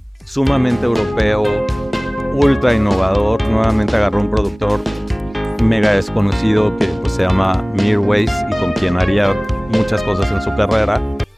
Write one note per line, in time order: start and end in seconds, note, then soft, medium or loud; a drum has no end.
0.47 0.64 F1 loud
0.47 0.67 G#3 loud
0.47 0.67 C4 loud
0.47 0.67 F4 loud
0.47 0.67 G#4 loud
0.47 kick loud
0.71 0.88 F1 loud
0.71 0.92 G#3 medium
0.71 0.92 C4 medium
0.71 0.92 F4 medium
0.71 0.92 G#4 loud
0.95 1.13 F1 loud
0.95 1.16 G#3 medium
0.95 1.16 C4 medium
0.95 1.16 F4 medium
0.95 1.16 G#4 medium
0.95 1.41 G#4 medium
0.95 snare loud
1.20 1.37 F1 loud
1.20 1.41 G#3 medium
1.20 1.41 C4 medium
1.20 1.41 F4 medium
1.20 1.41 G#4 medium
1.20 kick medium
1.44 1.61 F1 loud
1.44 1.65 G#3 medium
1.44 1.65 C4 medium
1.44 1.65 F4 medium
1.44 1.65 G#4 loud
1.44 1.90 C5 loud
1.69 1.86 F1 medium
1.69 1.89 G#3 medium
1.69 1.89 C4 medium
1.69 1.89 F4 medium
1.69 1.89 G#4 medium
1.69 kick medium
1.93 2.10 F1 loud
1.93 2.14 G#3 medium
1.93 2.14 C4 medium
1.93 2.14 F4 medium
1.93 2.14 G#4 medium
1.93 2.44 C5 loud
1.93 snare loud
2.18 2.35 F1 loud
2.18 2.38 G#3 medium
2.18 2.38 C4 medium
2.18 2.38 F4 medium
2.18 2.38 G#4 medium
2.42 2.59 C#2 loud
2.42 2.62 G#3 loud
2.42 2.62 C#4 medium
2.42 2.62 F4 medium
2.42 2.62 G#4 loud
2.42 4.09 C#5 loud
2.42 kick loud
2.66 2.83 C#2 loud
2.66 2.87 G#3 medium
2.66 2.87 C#4 medium
2.66 2.87 F4 medium
2.66 2.87 G#4 medium
2.91 3.08 C#2 loud
2.91 3.11 G#3 medium
2.91 3.11 C#4 medium
2.91 3.11 F4 medium
2.91 3.11 G#4 medium
2.91 snare loud
3.15 3.32 C#2 loud
3.15 3.36 G#3 medium
3.15 3.36 C#4 medium
3.15 3.36 F4 medium
3.15 3.36 G#4 loud
3.15 kick medium
3.39 3.57 C#2 loud
3.39 3.60 G#3 loud
3.39 3.60 C#4 loud
3.39 3.60 F4 loud
3.39 3.60 G#4 loud
3.39 kick medium
3.64 3.81 C#2 loud
3.64 3.85 G#3 medium
3.64 3.84 C#4 medium
3.64 3.84 F4 medium
3.64 3.84 G#4 medium
3.64 kick medium
3.88 4.05 C#2 loud
3.88 4.09 G#3 medium
3.88 4.09 C#4 medium
3.88 4.09 F4 medium
3.88 4.09 G#4 medium
3.88 snare loud
4.13 4.47 G#1 loud
4.13 4.54 G#3 medium
4.13 4.54 C4 medium
4.13 4.54 D#4 medium
4.13 4.54 G#4 loud
4.37 kick loud
4.61 4.79 G#1 medium
4.61 4.82 G#3 medium
4.61 4.82 C4 medium
4.61 4.82 D#4 medium
4.61 4.82 G#4 loud
4.86 5.03 G#1 loud
4.86 5.06 G#3 medium
4.86 5.06 C4 medium
4.86 5.06 D#4 medium
4.86 5.06 G#4 medium
4.86 snare loud
5.10 5.27 G#1 medium
5.10 5.31 G#3 medium
5.10 5.31 C4 medium
5.10 5.31 D#4 medium
5.10 5.31 F4 loud
5.10 kick medium
5.35 5.52 G#1 loud
5.35 5.55 G#3 loud
5.35 5.55 C4 loud
5.35 5.55 D#4 loud
5.35 5.55 G#4 loud
5.59 5.76 G#1 medium
5.59 5.80 G#3 medium
5.59 5.80 C4 medium
5.59 5.80 D#4 medium
5.59 5.80 G#4 medium
5.59 kick medium
5.83 6.01 G#1 loud
5.83 6.04 G#3 medium
5.83 6.04 C4 medium
5.83 6.04 D#4 medium
5.83 6.04 G#4 loud
5.83 snare loud
6.08 6.25 G#1 loud
6.08 6.28 G#3 medium
6.08 6.28 C4 medium
6.08 6.28 D#4 medium
6.08 6.28 G#4 medium
6.32 6.49 A#1 loud
6.32 6.53 A#3 loud
6.32 6.53 C#4 loud
6.32 6.53 F4 loud
6.32 6.53 A#4 loud
6.32 kick loud
6.56 6.74 A#1 loud
6.56 6.77 A#3 medium
6.56 6.77 C#4 medium
6.56 6.77 F4 medium
6.56 6.77 A#4 loud
6.81 6.98 A#1 loud
6.81 7.01 A#3 medium
6.81 7.02 C#4 medium
6.81 7.02 F4 medium
6.81 7.02 A#4 loud
6.81 snare loud
7.05 7.22 A#1 loud
7.05 7.26 A#3 medium
7.05 7.26 C#4 medium
7.05 7.26 F4 medium
7.05 7.26 A#4 loud
7.05 kick medium
7.30 7.47 A#1 loud
7.30 7.50 A#3 loud
7.30 7.50 C#4 loud
7.30 7.50 F4 loud
7.30 7.50 A#4 loud
7.30 kick medium
7.54 7.71 A#1 loud
7.54 7.75 A#3 medium
7.54 7.75 C#4 medium
7.54 7.75 F4 medium
7.54 7.75 A#4 medium
7.54 kick medium
7.78 7.96 A#1 loud
7.78 7.99 A#3 medium
7.78 7.99 C#4 medium
7.78 7.99 F4 medium
7.78 7.99 A#4 medium
7.78 snare loud
8.03 8.20 A#1 loud
8.03 8.24 A#3 medium
8.03 8.24 C#4 medium
8.03 8.24 F4 medium
8.03 8.24 C5 medium
8.27 8.44 F1 loud
8.27 8.48 G#3 loud
8.27 8.48 C4 medium
8.27 8.48 F4 medium
8.27 8.48 G#4 loud
8.27 8.50 F5 loud
8.27 kick loud
8.52 8.69 F1 loud
8.52 8.72 G#3 medium
8.52 8.72 C4 medium
8.52 8.72 F4 medium
8.52 8.72 A#4 medium
8.52 8.97 D#5 loud
8.76 8.93 F1 loud
8.76 8.97 G#3 medium
8.76 8.97 C4 medium
8.76 8.97 F4 medium
8.76 8.97 G#4 medium
8.76 snare loud
9.00 9.18 F1 loud
9.00 9.21 G#3 medium
9.00 9.21 C4 medium
9.00 9.21 F4 medium
9.00 9.21 G#4 medium
9.00 9.11 C#5 medium
9.00 kick medium
9.25 9.42 F1 loud
9.25 9.45 G#3 medium
9.25 9.45 C4 medium
9.25 9.45 F4 medium
9.25 9.45 G4 loud
9.25 9.72 C5 medium
9.49 9.66 F1 medium
9.49 9.70 G#3 medium
9.49 9.70 C4 medium
9.49 9.70 F4 medium
9.49 9.70 G#4 medium
9.49 kick medium
9.73 9.91 F1 loud
9.73 9.94 G#3 medium
9.73 9.94 C4 medium
9.73 9.94 F4 medium
9.73 9.94 G#4 medium
9.73 9.99 C5 medium
9.73 snare loud
9.98 10.15 F1 loud
9.98 10.19 G#3 medium
9.98 10.19 C4 medium
9.98 10.19 F4 medium
9.98 10.19 G#4 medium
9.98 10.23 D#5 medium
10.22 10.39 C#2 loud
10.22 10.43 G#3 loud
10.22 10.43 C#4 medium
10.22 10.43 F4 medium
10.22 10.43 G#4 loud
10.22 10.91 F5 loud
10.22 kick loud
10.47 10.64 C#2 loud
10.47 10.67 G#3 medium
10.47 10.67 C#4 medium
10.47 10.67 F4 medium
10.47 10.67 G#4 medium
10.71 10.88 C#2 loud
10.71 10.92 G#3 medium
10.71 10.92 C#4 medium
10.71 10.92 F4 medium
10.71 10.92 G#4 medium
10.71 snare loud
10.95 11.13 C#2 loud
10.95 11.16 G#3 medium
10.95 11.16 C#4 medium
10.95 11.16 F4 medium
10.95 11.16 G#4 loud
10.95 kick medium
11.20 11.24 C#2 loud
11.20 11.24 G#3 loud
11.20 11.24 C#4 loud
11.20 11.24 F4 loud
11.20 11.24 G#4 loud
11.20 kick loud